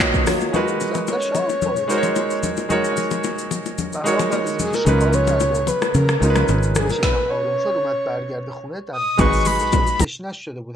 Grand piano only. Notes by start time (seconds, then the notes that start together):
Already playing: D#3 A#3 F4 F#4 B4 C#5
0.53 G#3 D#4 F#4 A#4 B4
1.88 G#3 D#4 F#4 A#4 C5
1.98 C#5
2.69 G#3 D#4 F#4 A#4 C#5
4.04 G#3 D#4 F#4 A#4 C#5
4.85 C#3 C#4 D#4 F4 B4
6.20 C#3 C#4 D#4 F4 A#4
6.30 B4
9.17 G#3 D#4 F#4 G#4 B4